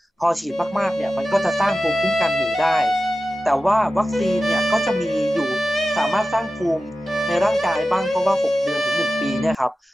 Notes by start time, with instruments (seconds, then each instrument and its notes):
0.19 cello section D2
0.50 violin C#5
0.73 violin C#5
1.25 violin D5
1.69 violin E5
2.55 violin F#5
2.85 cello section D2
4.12 violin B4
4.21 violin C#5
4.42 violin D5
4.87 violin B4
5.05 violin C#5
5.36 violin D5
5.53 cello section D2
5.77 violin D#5
5.89 violin D5
7.08 violin D5
7.35 violin C#5
7.54 violin D5
7.76 violin B4
7.96 violin C#5
8.20 cello section D2
8.67 violin D5